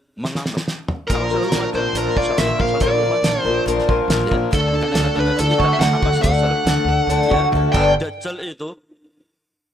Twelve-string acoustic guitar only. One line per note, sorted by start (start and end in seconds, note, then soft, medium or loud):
1.08 1.30 A#2 medium
1.08 1.31 D3 medium
1.08 1.31 F3 medium
1.08 1.32 A#3 medium
1.08 1.30 D4 medium
1.08 1.30 A#4 medium
1.31 1.51 F3 soft
1.31 1.53 A#3 soft
1.31 1.52 D4 soft
1.31 1.52 A#4 soft
1.52 1.74 F3 medium
1.52 1.75 A#3 medium
1.52 1.74 D4 medium
1.52 1.73 A#4 medium
1.75 1.95 F3 soft
1.75 1.97 A#3 soft
1.75 1.96 D4 soft
1.75 1.96 A#4 soft
1.96 2.17 A#2 medium
1.96 2.17 D3 medium
1.96 2.17 F3 medium
1.96 2.18 A#3 medium
1.96 2.16 D4 medium
1.96 2.15 A#4 medium
2.16 2.37 F3 soft
2.16 2.39 A#3 soft
2.16 2.38 D4 soft
2.16 2.38 A#4 soft
2.39 2.60 F3 medium
2.39 2.60 A#3 medium
2.39 2.59 D4 medium
2.39 2.58 A#4 medium
2.59 2.82 A#3 soft
2.59 2.81 D4 soft
2.59 2.81 A#4 soft
2.64 2.80 F3 soft
2.81 3.02 A#2 medium
2.81 3.03 D3 medium
2.81 3.03 F3 medium
2.81 3.03 A#3 medium
2.81 3.03 D4 medium
2.81 3.02 A#4 medium
3.03 3.22 F3 soft
3.03 3.24 A#3 soft
3.03 3.24 D4 soft
3.03 3.24 A#4 soft
3.23 3.45 F3 medium
3.23 3.46 A#3 soft
3.23 3.45 D4 medium
3.23 3.43 A#4 medium
3.45 3.66 F3 soft
3.45 3.66 A#3 medium
3.45 3.67 D4 soft
3.45 3.66 A#4 medium
3.66 3.87 A#2 medium
3.66 3.87 D3 medium
3.66 3.88 F3 medium
3.66 3.88 A#3 medium
3.66 3.88 D4 medium
3.66 3.88 A#4 medium
3.89 4.09 F3 soft
3.89 4.10 A#3 medium
3.89 4.10 D4 medium
3.89 4.10 A#4 medium
4.10 4.31 F3 medium
4.10 4.32 A#3 medium
4.10 4.31 D4 medium
4.10 4.30 A#4 medium
4.31 4.51 F3 soft
4.31 4.52 A#3 soft
4.31 4.51 D4 medium
4.31 4.52 A#4 medium
4.51 4.73 D3 medium
4.51 4.73 A3 medium
4.51 4.74 D4 medium
4.51 4.73 F#4 medium
4.51 4.73 A4 medium
4.74 4.96 F#4 soft
4.74 4.95 A4 soft
4.78 4.95 D4 soft
4.96 5.17 A3 medium
4.96 5.17 D4 medium
4.96 5.16 F#4 medium
4.96 5.15 A4 medium
5.16 5.37 D4 soft
5.16 5.38 F#4 soft
5.16 5.38 A4 medium
5.37 5.59 D3 medium
5.37 5.59 A3 medium
5.37 5.59 D4 medium
5.37 5.59 F#4 medium
5.37 5.57 A4 medium
5.58 5.80 D4 soft
5.58 5.81 F#4 soft
5.58 5.80 A4 soft
5.80 6.02 A3 medium
5.80 6.02 D4 medium
5.80 6.03 F#4 medium
5.80 6.01 A4 medium
6.03 6.22 D4 soft
6.03 6.24 F#4 soft
6.03 6.24 A4 medium
6.21 6.44 D3 medium
6.21 6.44 A3 medium
6.21 6.45 D4 medium
6.21 6.45 F#4 medium
6.21 6.44 A4 medium
6.45 6.66 D4 soft
6.45 6.67 F#4 soft
6.45 6.67 A4 medium
6.66 6.88 A3 medium
6.66 6.88 D4 medium
6.66 6.89 F#4 medium
6.66 6.87 A4 medium
6.89 7.10 D4 soft
6.89 7.10 F#4 soft
6.89 7.10 A4 medium
7.09 7.31 D3 medium
7.09 7.31 A3 medium
7.09 7.32 D4 medium
7.09 7.32 F#4 medium
7.09 7.29 A4 medium
7.30 7.54 D4 soft
7.30 7.53 F#4 medium
7.30 7.52 A4 medium
7.53 7.74 A3 medium
7.53 7.73 D4 medium
7.53 7.74 F#4 medium
7.53 7.74 A4 medium
7.73 7.91 G2 medium
7.73 7.91 D3 medium
7.73 7.91 G3 medium
7.73 7.91 B3 medium
7.73 7.91 D4 medium
7.73 7.92 A4 medium